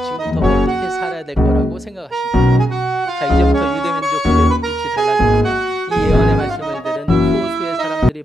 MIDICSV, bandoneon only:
0, 0, Header, 1, 2, 480
1, 0, Start_track
1, 0, Tempo, 478851
1, 423, Time_signature, 4, 2, 24, 8
1, 4746, Tempo, 469851
1, 8173, End_track
2, 0, Start_track
2, 0, Title_t, "Bandoneon"
2, 0, Program_c, 0, 23
2, 0, Note_on_c, 0, 59, 62
2, 0, Note_on_c, 0, 71, 77
2, 160, Note_off_c, 0, 71, 0
2, 161, Note_off_c, 0, 59, 0
2, 190, Note_on_c, 0, 75, 72
2, 194, Note_on_c, 0, 63, 55
2, 296, Note_off_c, 0, 75, 0
2, 300, Note_off_c, 0, 63, 0
2, 427, Note_on_c, 0, 61, 62
2, 434, Note_on_c, 0, 73, 89
2, 646, Note_off_c, 0, 61, 0
2, 650, Note_off_c, 0, 73, 0
2, 673, Note_on_c, 0, 66, 56
2, 680, Note_on_c, 0, 78, 75
2, 1111, Note_off_c, 0, 66, 0
2, 1115, Note_off_c, 0, 78, 0
2, 2116, Note_on_c, 0, 70, 66
2, 2128, Note_on_c, 0, 82, 78
2, 2562, Note_off_c, 0, 70, 0
2, 2569, Note_off_c, 0, 82, 0
2, 2595, Note_on_c, 0, 68, 59
2, 2604, Note_on_c, 0, 80, 77
2, 2649, Note_off_c, 0, 68, 0
2, 2656, Note_off_c, 0, 80, 0
2, 2710, Note_on_c, 0, 66, 64
2, 2720, Note_on_c, 0, 78, 80
2, 3047, Note_off_c, 0, 66, 0
2, 3076, Note_on_c, 0, 65, 67
2, 3082, Note_on_c, 0, 77, 85
2, 3089, Note_off_c, 0, 78, 0
2, 3520, Note_off_c, 0, 65, 0
2, 3523, Note_off_c, 0, 77, 0
2, 3545, Note_on_c, 0, 61, 66
2, 3550, Note_on_c, 0, 73, 89
2, 3994, Note_off_c, 0, 61, 0
2, 3996, Note_off_c, 0, 73, 0
2, 4032, Note_on_c, 0, 73, 75
2, 4032, Note_on_c, 0, 85, 99
2, 4476, Note_off_c, 0, 73, 0
2, 4516, Note_on_c, 0, 71, 64
2, 4518, Note_on_c, 0, 83, 79
2, 4524, Note_off_c, 0, 85, 0
2, 4568, Note_off_c, 0, 71, 0
2, 4570, Note_off_c, 0, 83, 0
2, 4640, Note_on_c, 0, 70, 62
2, 4642, Note_on_c, 0, 82, 83
2, 4969, Note_off_c, 0, 70, 0
2, 4970, Note_off_c, 0, 82, 0
2, 4985, Note_on_c, 0, 80, 94
2, 4990, Note_on_c, 0, 68, 70
2, 5429, Note_off_c, 0, 80, 0
2, 5431, Note_off_c, 0, 68, 0
2, 5471, Note_on_c, 0, 66, 65
2, 5471, Note_on_c, 0, 78, 91
2, 5913, Note_off_c, 0, 78, 0
2, 5914, Note_off_c, 0, 66, 0
2, 5947, Note_on_c, 0, 68, 70
2, 5948, Note_on_c, 0, 80, 82
2, 6392, Note_off_c, 0, 68, 0
2, 6430, Note_on_c, 0, 78, 69
2, 6438, Note_on_c, 0, 66, 58
2, 6440, Note_off_c, 0, 80, 0
2, 6539, Note_off_c, 0, 78, 0
2, 6543, Note_off_c, 0, 66, 0
2, 6545, Note_on_c, 0, 77, 73
2, 6552, Note_on_c, 0, 65, 53
2, 6599, Note_off_c, 0, 77, 0
2, 6605, Note_off_c, 0, 65, 0
2, 6667, Note_on_c, 0, 75, 73
2, 6672, Note_on_c, 0, 63, 55
2, 6781, Note_off_c, 0, 63, 0
2, 6788, Note_on_c, 0, 73, 63
2, 6790, Note_off_c, 0, 75, 0
2, 6790, Note_on_c, 0, 61, 57
2, 6841, Note_off_c, 0, 73, 0
2, 6843, Note_off_c, 0, 61, 0
2, 6904, Note_on_c, 0, 75, 78
2, 6906, Note_on_c, 0, 63, 55
2, 7012, Note_off_c, 0, 75, 0
2, 7014, Note_off_c, 0, 63, 0
2, 7149, Note_on_c, 0, 76, 80
2, 7153, Note_on_c, 0, 64, 62
2, 7829, Note_off_c, 0, 64, 0
2, 7864, Note_on_c, 0, 75, 79
2, 7870, Note_on_c, 0, 63, 63
2, 7890, Note_off_c, 0, 76, 0
2, 8173, Note_off_c, 0, 63, 0
2, 8173, Note_off_c, 0, 75, 0
2, 8173, End_track
0, 0, End_of_file